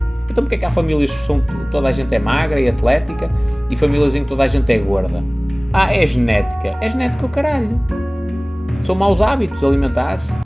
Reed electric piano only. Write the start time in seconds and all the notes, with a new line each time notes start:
1.48 C#3 F3 G#3 C4
1.86 C#3 F3
1.90 G#3 C#4
4.68 C#3 F3 G#3 C4
5.07 C#3 F3
5.11 G#3 C#4
7.89 F#3 A#3 C#4 F4
8.27 F#3 A#3
8.31 C#4 F#4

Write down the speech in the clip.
Então porque é que há famílias que são, toda a gente é magra e atlética e famílias em que toda a gente é gorda? Ah, é genética. É genética o caralho. São maus hábitos alimentares.